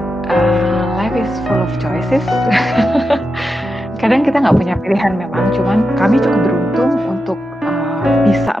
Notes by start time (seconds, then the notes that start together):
Already playing: G1 D2 B3 D4 D5
0.00 G3
0.31 A1 C5
0.72 F#3
1.10 C4 F#4
1.46 B1 D#5
1.90 F#3
2.28 B3 F#5
2.32 F#4
2.72 E2 E5
3.20 B2
3.62 G3
4.05 E4
4.49 B3
4.94 G3
5.34 B1 B3 F#4 B4
5.39 D5
5.89 C#4
6.01 B3
6.13 A3
6.22 B3
6.28 D4
6.74 E4
7.62 D4
8.01 A#1 C#4 F#4 C#5
8.06 E5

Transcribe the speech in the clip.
uh, life is full of choices. kadang kita nggak punya pilihan memang, cuman kami cukup beruntung untuk uh, bisa